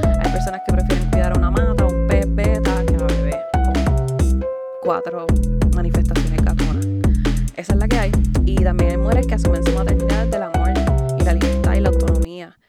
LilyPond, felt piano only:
\new Staff \with { instrumentName = "Felt piano" } { \time 4/4 \key e \minor \tempo 4 = 137 e''8 fis''2 e''4 b'8 | c''8. b'16 r8 c''8 b'8. c''8. e''8 | fis''8 e''4. c''4 b'4 | r1 |
r1 | c''8. b'16 r8 c''8 b'8. c''8. e''8 | fis''8 e''4. c''4 b'4 | }